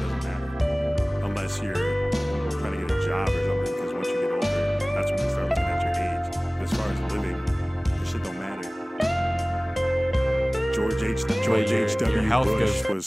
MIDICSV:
0, 0, Header, 1, 5, 480
1, 0, Start_track
1, 0, Tempo, 765306
1, 615, Time_signature, 12, 3, 24, 8
1, 8108, End_track
2, 0, Start_track
2, 0, Title_t, "Electric slide guitar"
2, 0, Program_c, 0, 29
2, 382, Note_on_c, 0, 74, 69
2, 1099, Note_on_c, 0, 71, 77
2, 1120, Note_off_c, 0, 74, 0
2, 1576, Note_off_c, 0, 71, 0
2, 1576, Note_on_c, 0, 69, 77
2, 1791, Note_off_c, 0, 69, 0
2, 1818, Note_on_c, 0, 70, 70
2, 2047, Note_off_c, 0, 70, 0
2, 2049, Note_on_c, 0, 71, 75
2, 2517, Note_off_c, 0, 71, 0
2, 2524, Note_on_c, 0, 71, 73
2, 2752, Note_off_c, 0, 71, 0
2, 2772, Note_on_c, 0, 74, 78
2, 3009, Note_off_c, 0, 74, 0
2, 3016, Note_on_c, 0, 74, 73
2, 3456, Note_on_c, 0, 76, 65
2, 3464, Note_off_c, 0, 74, 0
2, 3491, Note_off_c, 0, 76, 0
2, 3494, Note_on_c, 0, 77, 94
2, 5389, Note_off_c, 0, 77, 0
2, 5644, Note_on_c, 0, 77, 89
2, 6123, Note_on_c, 0, 72, 76
2, 6144, Note_off_c, 0, 77, 0
2, 6348, Note_off_c, 0, 72, 0
2, 6355, Note_on_c, 0, 72, 88
2, 6613, Note_off_c, 0, 72, 0
2, 6614, Note_on_c, 0, 70, 82
2, 7088, Note_on_c, 0, 72, 85
2, 7109, Note_off_c, 0, 70, 0
2, 7569, Note_on_c, 0, 70, 75
2, 7586, Note_off_c, 0, 72, 0
2, 7635, Note_off_c, 0, 70, 0
2, 7819, Note_on_c, 0, 72, 75
2, 8051, Note_off_c, 0, 72, 0
2, 8058, Note_on_c, 0, 72, 84
2, 8108, Note_off_c, 0, 72, 0
2, 8108, End_track
3, 0, Start_track
3, 0, Title_t, "Tonewheel organ"
3, 0, Program_c, 1, 16
3, 0, Note_on_c, 1, 58, 51
3, 0, Note_on_c, 1, 60, 61
3, 0, Note_on_c, 1, 64, 56
3, 0, Note_on_c, 1, 67, 55
3, 581, Note_off_c, 1, 58, 0
3, 582, Note_off_c, 1, 64, 0
3, 582, Note_off_c, 1, 67, 0
3, 584, Note_off_c, 1, 60, 0
3, 596, Note_on_c, 1, 65, 56
3, 597, Note_on_c, 1, 59, 52
3, 597, Note_on_c, 1, 67, 52
3, 598, Note_on_c, 1, 62, 55
3, 3460, Note_off_c, 1, 59, 0
3, 3460, Note_off_c, 1, 65, 0
3, 3460, Note_off_c, 1, 67, 0
3, 3461, Note_off_c, 1, 62, 0
3, 3488, Note_on_c, 1, 63, 59
3, 3489, Note_on_c, 1, 60, 55
3, 3492, Note_on_c, 1, 65, 59
3, 3494, Note_on_c, 1, 69, 53
3, 6347, Note_off_c, 1, 60, 0
3, 6347, Note_off_c, 1, 63, 0
3, 6349, Note_off_c, 1, 65, 0
3, 6350, Note_off_c, 1, 69, 0
3, 6367, Note_on_c, 1, 60, 58
3, 6367, Note_on_c, 1, 64, 62
3, 6369, Note_on_c, 1, 70, 62
3, 6375, Note_on_c, 1, 67, 61
3, 8108, Note_off_c, 1, 60, 0
3, 8108, Note_off_c, 1, 64, 0
3, 8108, Note_off_c, 1, 67, 0
3, 8108, Note_off_c, 1, 70, 0
3, 8108, End_track
4, 0, Start_track
4, 0, Title_t, "Fingered electric bass"
4, 0, Program_c, 2, 33
4, 0, Note_on_c, 2, 36, 82
4, 351, Note_off_c, 2, 36, 0
4, 377, Note_on_c, 2, 38, 69
4, 597, Note_off_c, 2, 38, 0
4, 615, Note_on_c, 2, 31, 77
4, 1070, Note_off_c, 2, 31, 0
4, 1095, Note_on_c, 2, 31, 73
4, 1316, Note_off_c, 2, 31, 0
4, 1333, Note_on_c, 2, 38, 80
4, 1788, Note_off_c, 2, 38, 0
4, 1815, Note_on_c, 2, 31, 66
4, 2035, Note_off_c, 2, 31, 0
4, 2053, Note_on_c, 2, 31, 74
4, 2275, Note_off_c, 2, 31, 0
4, 2786, Note_on_c, 2, 31, 80
4, 3235, Note_off_c, 2, 31, 0
4, 3267, Note_on_c, 2, 36, 73
4, 3482, Note_off_c, 2, 36, 0
4, 3493, Note_on_c, 2, 29, 81
4, 3948, Note_off_c, 2, 29, 0
4, 3987, Note_on_c, 2, 29, 80
4, 4202, Note_off_c, 2, 29, 0
4, 4220, Note_on_c, 2, 36, 87
4, 4672, Note_off_c, 2, 36, 0
4, 4689, Note_on_c, 2, 29, 71
4, 4912, Note_off_c, 2, 29, 0
4, 4931, Note_on_c, 2, 29, 73
4, 5154, Note_off_c, 2, 29, 0
4, 5658, Note_on_c, 2, 29, 90
4, 6111, Note_off_c, 2, 29, 0
4, 6126, Note_on_c, 2, 29, 78
4, 6351, Note_off_c, 2, 29, 0
4, 6363, Note_on_c, 2, 36, 85
4, 6824, Note_off_c, 2, 36, 0
4, 6844, Note_on_c, 2, 36, 79
4, 7070, Note_off_c, 2, 36, 0
4, 7079, Note_on_c, 2, 43, 84
4, 7543, Note_off_c, 2, 43, 0
4, 7564, Note_on_c, 2, 36, 76
4, 7790, Note_off_c, 2, 36, 0
4, 7808, Note_on_c, 2, 36, 80
4, 8033, Note_off_c, 2, 36, 0
4, 8108, End_track
5, 0, Start_track
5, 0, Title_t, "Drums"
5, 133, Note_on_c, 9, 42, 46
5, 195, Note_off_c, 9, 42, 0
5, 375, Note_on_c, 9, 36, 69
5, 375, Note_on_c, 9, 42, 51
5, 438, Note_off_c, 9, 36, 0
5, 438, Note_off_c, 9, 42, 0
5, 613, Note_on_c, 9, 42, 64
5, 615, Note_on_c, 9, 36, 92
5, 676, Note_off_c, 9, 42, 0
5, 678, Note_off_c, 9, 36, 0
5, 856, Note_on_c, 9, 42, 47
5, 919, Note_off_c, 9, 42, 0
5, 1097, Note_on_c, 9, 42, 50
5, 1160, Note_off_c, 9, 42, 0
5, 1330, Note_on_c, 9, 42, 67
5, 1336, Note_on_c, 9, 38, 100
5, 1393, Note_off_c, 9, 42, 0
5, 1399, Note_off_c, 9, 38, 0
5, 1572, Note_on_c, 9, 42, 59
5, 1635, Note_off_c, 9, 42, 0
5, 1812, Note_on_c, 9, 42, 57
5, 1813, Note_on_c, 9, 36, 70
5, 1875, Note_off_c, 9, 42, 0
5, 1876, Note_off_c, 9, 36, 0
5, 2049, Note_on_c, 9, 42, 75
5, 2053, Note_on_c, 9, 36, 71
5, 2056, Note_on_c, 9, 38, 28
5, 2112, Note_off_c, 9, 42, 0
5, 2116, Note_off_c, 9, 36, 0
5, 2118, Note_off_c, 9, 38, 0
5, 2295, Note_on_c, 9, 42, 54
5, 2357, Note_off_c, 9, 42, 0
5, 2535, Note_on_c, 9, 42, 57
5, 2598, Note_off_c, 9, 42, 0
5, 2770, Note_on_c, 9, 42, 79
5, 2776, Note_on_c, 9, 38, 96
5, 2833, Note_off_c, 9, 42, 0
5, 2839, Note_off_c, 9, 38, 0
5, 3011, Note_on_c, 9, 42, 51
5, 3074, Note_off_c, 9, 42, 0
5, 3246, Note_on_c, 9, 42, 59
5, 3252, Note_on_c, 9, 38, 29
5, 3309, Note_off_c, 9, 42, 0
5, 3315, Note_off_c, 9, 38, 0
5, 3483, Note_on_c, 9, 42, 71
5, 3490, Note_on_c, 9, 36, 96
5, 3546, Note_off_c, 9, 42, 0
5, 3553, Note_off_c, 9, 36, 0
5, 3725, Note_on_c, 9, 42, 53
5, 3788, Note_off_c, 9, 42, 0
5, 3967, Note_on_c, 9, 42, 61
5, 4030, Note_off_c, 9, 42, 0
5, 4209, Note_on_c, 9, 42, 67
5, 4216, Note_on_c, 9, 38, 97
5, 4272, Note_off_c, 9, 42, 0
5, 4278, Note_off_c, 9, 38, 0
5, 4449, Note_on_c, 9, 42, 52
5, 4512, Note_off_c, 9, 42, 0
5, 4687, Note_on_c, 9, 42, 59
5, 4689, Note_on_c, 9, 36, 65
5, 4749, Note_off_c, 9, 42, 0
5, 4752, Note_off_c, 9, 36, 0
5, 4926, Note_on_c, 9, 42, 73
5, 4928, Note_on_c, 9, 36, 82
5, 4989, Note_off_c, 9, 42, 0
5, 4990, Note_off_c, 9, 36, 0
5, 5172, Note_on_c, 9, 42, 51
5, 5235, Note_off_c, 9, 42, 0
5, 5413, Note_on_c, 9, 42, 50
5, 5476, Note_off_c, 9, 42, 0
5, 5652, Note_on_c, 9, 42, 68
5, 5659, Note_on_c, 9, 38, 92
5, 5715, Note_off_c, 9, 42, 0
5, 5721, Note_off_c, 9, 38, 0
5, 5888, Note_on_c, 9, 42, 52
5, 5950, Note_off_c, 9, 42, 0
5, 6123, Note_on_c, 9, 42, 53
5, 6186, Note_off_c, 9, 42, 0
5, 6363, Note_on_c, 9, 36, 97
5, 6364, Note_on_c, 9, 42, 70
5, 6426, Note_off_c, 9, 36, 0
5, 6426, Note_off_c, 9, 42, 0
5, 6604, Note_on_c, 9, 42, 59
5, 6667, Note_off_c, 9, 42, 0
5, 6840, Note_on_c, 9, 42, 56
5, 6902, Note_off_c, 9, 42, 0
5, 7078, Note_on_c, 9, 42, 73
5, 7084, Note_on_c, 9, 38, 102
5, 7141, Note_off_c, 9, 42, 0
5, 7147, Note_off_c, 9, 38, 0
5, 7318, Note_on_c, 9, 42, 62
5, 7381, Note_off_c, 9, 42, 0
5, 7558, Note_on_c, 9, 42, 59
5, 7560, Note_on_c, 9, 36, 74
5, 7621, Note_off_c, 9, 42, 0
5, 7623, Note_off_c, 9, 36, 0
5, 7803, Note_on_c, 9, 36, 73
5, 7803, Note_on_c, 9, 42, 77
5, 7809, Note_on_c, 9, 38, 28
5, 7865, Note_off_c, 9, 36, 0
5, 7865, Note_off_c, 9, 42, 0
5, 7872, Note_off_c, 9, 38, 0
5, 8043, Note_on_c, 9, 42, 55
5, 8105, Note_off_c, 9, 42, 0
5, 8108, End_track
0, 0, End_of_file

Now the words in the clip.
doesn't matter, unless you're trying to get a job or something. Because once you get older, that's when they start looking at your age. But as far as living, this shit don't matter. George H. George H. W. Bush goes- was